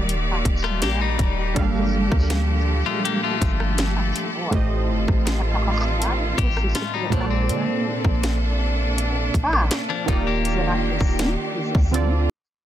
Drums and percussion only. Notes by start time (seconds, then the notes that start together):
0.09 closed hi-hat
0.45 kick, closed hi-hat
0.64 cross-stick
0.82 snare, closed hi-hat
1.19 kick, closed hi-hat
1.56 kick, closed hi-hat
2.12 kick, cross-stick
2.30 snare, closed hi-hat
3.05 closed hi-hat
3.42 kick, closed hi-hat
3.60 cross-stick
3.78 snare, closed hi-hat
4.16 closed hi-hat
4.53 kick, closed hi-hat
5.08 kick, cross-stick
5.27 snare, closed hi-hat
6.02 closed hi-hat
6.38 kick, closed hi-hat
6.57 cross-stick
6.75 snare, closed hi-hat
7.12 kick, closed hi-hat
7.49 closed hi-hat
8.05 kick, cross-stick
8.23 snare, closed hi-hat
8.98 closed hi-hat
9.34 kick, closed hi-hat
9.53 cross-stick
9.71 snare, closed hi-hat
10.08 kick, closed hi-hat
10.45 closed hi-hat
11.01 kick
11.19 snare, closed hi-hat
11.75 kick
11.94 closed hi-hat